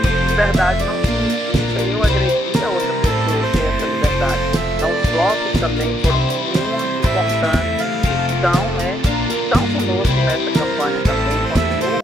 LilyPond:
<<
  \new Staff \with { instrumentName = "Accordion" } { \time 4/4 \key c \mixolydian \tempo 4 = 120 c''4 e''8 d''4. r4 | r4 bes'4 a'8. c''8. c''8 | c''4 e''8 d''4. r4 | r4 c''4 e''8. e''8. f''8~ |
f''8 r2. r8 | r4 bes'4 a'8. c''16 e''8 c''8 | }
  \new Staff \with { instrumentName = "Twelve-string acoustic guitar" } { \time 4/4 \key c \mixolydian <f a c' f' a'>8 <c' f' a'>8 <a c' f' a'>8 <c' f' a'>8 <bes, f bes d' f' bes'>8 <bes d' f' bes'>8 <bes d' f' bes'>8 <bes d' f' bes'>8 | <c e g c' e' c''>8 <g c' e' c''>8 <g c' e' c''>8 <g c' e' c''>8 <a, e g c' e' a'>8 <g c' e' a'>8 <g c' e' a'>8 <g c' e' a'>8 | <f a c' f' a'>8 <c' f' a'>8 <a c' f' a'>8 <c' f' a'>8 <bes, f bes d' f' bes'>8 <bes d' f' bes'>8 <bes d' f' bes'>8 <bes d' f' bes'>8 | <c e g c' e' c''>8 <g c' e' c''>8 <g c' e' c''>8 <g c' e' c''>8 <a, e g c' e' a'>8 <g c' e' a'>8 <g c' e' a'>8 <g c' e' a'>8 |
<f a c' f' a'>8 <c' f' a'>8 <a c' f' a'>8 <c' f' a'>8 <bes, f bes d' f' bes'>8 <bes d' f' bes'>8 <bes d' f' bes'>8 <bes d' f' bes'>8 | <c e g c' e' c''>8 <g c' e' c''>8 <g c' e' c''>8 <g c' e' c''>8 <a, e g c' e' a'>8 <g c' e' a'>8 <g c' e' a'>8 <g c' e' a'>8 | }
  \new Staff \with { instrumentName = "Overdriven electric guitar" } { \time 4/4 \key c \mixolydian <f, c f a c' f'>2 <bes, d bes d' f'>2 | <c e g c' e'>2 <a, e a c' e'>2 | <f, c f a c' f'>2 <bes, d bes d' f'>2 | <c e g c' e'>2 <a, e a c' e'>2 |
<f, c f a c' f'>2 <bes, d bes d' f'>2 | <c e g c' e'>2 <a, e a c' e'>2 | }
  \new Staff \with { instrumentName = "Upright bass" } { \clef bass \time 4/4 \key c \mixolydian f,,2 bes,,8 r8 bes,,4 | c,8 r4. a,,4 fis,,8 r8 | f,,2 bes,,8 r8 bes,,4 | c,8 r4. a,,4 e,8 r8 |
f,,2 bes,,8 r8 g,4 | c,8 r4. a,,4 e,8 r8 | }
  \new DrumStaff \with { instrumentName = "Drums" } \drummode { \time 4/4 <hh bd>8 hh8 <hh sn>8 hh8 <hh bd>8 hh8 <hh bd sn>16 sn16 hh8 | <hh bd>8 hh8 <hh sn>8 hh8 <hh bd>8 hh8 <hh bd sn>8 hh8 | <hh bd>8 hh8 <hh sn>8 hh8 <hh bd>8 hh8 <hh bd sn>8 hh8 | <hh bd>8 hh8 <hh sn>8 hh8 <hh bd>8 <hh sn>16 sn16 <hh bd sn>8 hh8 |
<hh bd>8 hh8 <hh sn>8 hh8 <hh bd>8 hh8 <hh bd sn>16 sn16 hh8 | <hh bd>8 hh8 <hh sn>8 hh8 <hh bd>8 hh8 <hh bd sn>16 sn16 hh8 | }
>>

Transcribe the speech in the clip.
liberdade não significa eu agredir a outra pessoa, eu ter essa liberdade. Então os blocos também foram muito importantes e são, né, estão conosco nessa campanha também, continuam